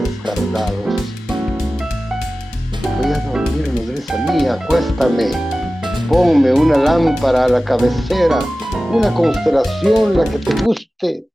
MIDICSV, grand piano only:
0, 0, Header, 1, 2, 480
1, 0, Start_track
1, 0, Tempo, 309598
1, 78, Time_signature, 4, 2, 24, 8
1, 16527, End_track
2, 0, Start_track
2, 0, Title_t, "Grand piano"
2, 0, Program_c, 0, 0
2, 567, Note_on_c, 0, 54, 64
2, 573, Note_on_c, 0, 58, 58
2, 577, Note_on_c, 0, 59, 56
2, 586, Note_on_c, 0, 68, 67
2, 828, Note_off_c, 0, 54, 0
2, 831, Note_off_c, 0, 58, 0
2, 833, Note_off_c, 0, 59, 0
2, 838, Note_off_c, 0, 68, 0
2, 1321, Note_on_c, 0, 53, 75
2, 1334, Note_on_c, 0, 59, 75
2, 1335, Note_on_c, 0, 57, 76
2, 1345, Note_on_c, 0, 67, 81
2, 1495, Note_off_c, 0, 53, 0
2, 1502, Note_off_c, 0, 57, 0
2, 1502, Note_off_c, 0, 59, 0
2, 1507, Note_off_c, 0, 67, 0
2, 1993, Note_on_c, 0, 52, 64
2, 2000, Note_on_c, 0, 57, 64
2, 2007, Note_on_c, 0, 61, 61
2, 2008, Note_on_c, 0, 66, 78
2, 2715, Note_off_c, 0, 52, 0
2, 2718, Note_off_c, 0, 57, 0
2, 2722, Note_off_c, 0, 61, 0
2, 2722, Note_off_c, 0, 66, 0
2, 2796, Note_on_c, 0, 76, 94
2, 3235, Note_off_c, 0, 76, 0
2, 3271, Note_on_c, 0, 78, 97
2, 3885, Note_off_c, 0, 78, 0
2, 4394, Note_on_c, 0, 52, 65
2, 4399, Note_on_c, 0, 55, 53
2, 4405, Note_on_c, 0, 62, 57
2, 4407, Note_on_c, 0, 66, 73
2, 4420, Note_on_c, 0, 79, 82
2, 4666, Note_off_c, 0, 52, 0
2, 4669, Note_off_c, 0, 55, 0
2, 4672, Note_off_c, 0, 62, 0
2, 4673, Note_off_c, 0, 66, 0
2, 4700, Note_off_c, 0, 79, 0
2, 4708, Note_on_c, 0, 78, 100
2, 5153, Note_off_c, 0, 78, 0
2, 5173, Note_on_c, 0, 52, 79
2, 5185, Note_on_c, 0, 57, 67
2, 5187, Note_on_c, 0, 61, 66
2, 5193, Note_on_c, 0, 76, 93
2, 5199, Note_on_c, 0, 67, 84
2, 5345, Note_off_c, 0, 52, 0
2, 5351, Note_off_c, 0, 57, 0
2, 5352, Note_off_c, 0, 61, 0
2, 5358, Note_off_c, 0, 67, 0
2, 5368, Note_off_c, 0, 76, 0
2, 6355, Note_on_c, 0, 79, 99
2, 6623, Note_on_c, 0, 52, 76
2, 6629, Note_off_c, 0, 79, 0
2, 6630, Note_on_c, 0, 61, 72
2, 6636, Note_on_c, 0, 62, 76
2, 6644, Note_on_c, 0, 66, 90
2, 6651, Note_on_c, 0, 78, 109
2, 6791, Note_off_c, 0, 52, 0
2, 6794, Note_off_c, 0, 61, 0
2, 6797, Note_off_c, 0, 62, 0
2, 6801, Note_off_c, 0, 66, 0
2, 7085, Note_off_c, 0, 78, 0
2, 7142, Note_on_c, 0, 76, 93
2, 7287, Note_on_c, 0, 52, 78
2, 7300, Note_on_c, 0, 61, 71
2, 7302, Note_on_c, 0, 62, 68
2, 7304, Note_off_c, 0, 76, 0
2, 7311, Note_on_c, 0, 69, 90
2, 7554, Note_off_c, 0, 52, 0
2, 7560, Note_off_c, 0, 61, 0
2, 7561, Note_off_c, 0, 62, 0
2, 7566, Note_off_c, 0, 69, 0
2, 7768, Note_on_c, 0, 52, 64
2, 7772, Note_on_c, 0, 59, 63
2, 7780, Note_on_c, 0, 61, 61
2, 7786, Note_on_c, 0, 67, 77
2, 8280, Note_on_c, 0, 79, 97
2, 8551, Note_off_c, 0, 79, 0
2, 8565, Note_on_c, 0, 78, 97
2, 8729, Note_off_c, 0, 52, 0
2, 8731, Note_off_c, 0, 59, 0
2, 8735, Note_off_c, 0, 61, 0
2, 8738, Note_off_c, 0, 67, 0
2, 9002, Note_off_c, 0, 78, 0
2, 9040, Note_on_c, 0, 76, 102
2, 9212, Note_off_c, 0, 76, 0
2, 10200, Note_on_c, 0, 83, 91
2, 10470, Note_on_c, 0, 81, 94
2, 10471, Note_off_c, 0, 83, 0
2, 10635, Note_on_c, 0, 50, 54
2, 10645, Note_on_c, 0, 59, 59
2, 10647, Note_on_c, 0, 61, 54
2, 10651, Note_on_c, 0, 69, 65
2, 10913, Note_off_c, 0, 81, 0
2, 10957, Note_on_c, 0, 78, 110
2, 11064, Note_off_c, 0, 78, 0
2, 11357, Note_off_c, 0, 50, 0
2, 11361, Note_off_c, 0, 59, 0
2, 11363, Note_off_c, 0, 61, 0
2, 11365, Note_off_c, 0, 69, 0
2, 12080, Note_on_c, 0, 49, 70
2, 12081, Note_on_c, 0, 58, 62
2, 12089, Note_on_c, 0, 59, 61
2, 12099, Note_on_c, 0, 66, 66
2, 12348, Note_off_c, 0, 49, 0
2, 12348, Note_off_c, 0, 58, 0
2, 12353, Note_off_c, 0, 59, 0
2, 12358, Note_off_c, 0, 66, 0
2, 12591, Note_on_c, 0, 83, 96
2, 12850, Note_on_c, 0, 50, 74
2, 12859, Note_on_c, 0, 59, 69
2, 12863, Note_on_c, 0, 61, 71
2, 12864, Note_off_c, 0, 83, 0
2, 12868, Note_on_c, 0, 68, 87
2, 12882, Note_on_c, 0, 85, 120
2, 13021, Note_off_c, 0, 50, 0
2, 13026, Note_off_c, 0, 59, 0
2, 13028, Note_off_c, 0, 61, 0
2, 13030, Note_off_c, 0, 68, 0
2, 13051, Note_off_c, 0, 85, 0
2, 13088, Note_on_c, 0, 84, 89
2, 13352, Note_off_c, 0, 84, 0
2, 13365, Note_on_c, 0, 83, 92
2, 13529, Note_on_c, 0, 48, 64
2, 13532, Note_off_c, 0, 83, 0
2, 13538, Note_on_c, 0, 56, 56
2, 13542, Note_on_c, 0, 58, 58
2, 13550, Note_on_c, 0, 65, 73
2, 13562, Note_on_c, 0, 82, 78
2, 13829, Note_off_c, 0, 82, 0
2, 13844, Note_on_c, 0, 80, 91
2, 14010, Note_off_c, 0, 80, 0
2, 14029, Note_on_c, 0, 78, 73
2, 14240, Note_off_c, 0, 48, 0
2, 14245, Note_off_c, 0, 56, 0
2, 14247, Note_off_c, 0, 58, 0
2, 14251, Note_off_c, 0, 65, 0
2, 14301, Note_off_c, 0, 78, 0
2, 14319, Note_on_c, 0, 76, 95
2, 14487, Note_off_c, 0, 76, 0
2, 14516, Note_on_c, 0, 77, 104
2, 14945, Note_off_c, 0, 77, 0
2, 15000, Note_on_c, 0, 75, 83
2, 15265, Note_off_c, 0, 75, 0
2, 15280, Note_on_c, 0, 73, 96
2, 15741, Note_on_c, 0, 50, 72
2, 15748, Note_on_c, 0, 55, 64
2, 15752, Note_on_c, 0, 57, 61
2, 15754, Note_on_c, 0, 66, 73
2, 15885, Note_off_c, 0, 73, 0
2, 15903, Note_off_c, 0, 50, 0
2, 15906, Note_off_c, 0, 55, 0
2, 15908, Note_off_c, 0, 57, 0
2, 15909, Note_off_c, 0, 66, 0
2, 16224, Note_on_c, 0, 49, 79
2, 16229, Note_on_c, 0, 55, 76
2, 16234, Note_on_c, 0, 57, 70
2, 16246, Note_on_c, 0, 64, 85
2, 16527, Note_off_c, 0, 49, 0
2, 16527, Note_off_c, 0, 55, 0
2, 16527, Note_off_c, 0, 57, 0
2, 16527, Note_off_c, 0, 64, 0
2, 16527, End_track
0, 0, End_of_file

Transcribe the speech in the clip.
escardados. Voy a dormir, nodriza mía, acuéstame, ponme una lámpara a la cabecera, una constelación, la que te guste,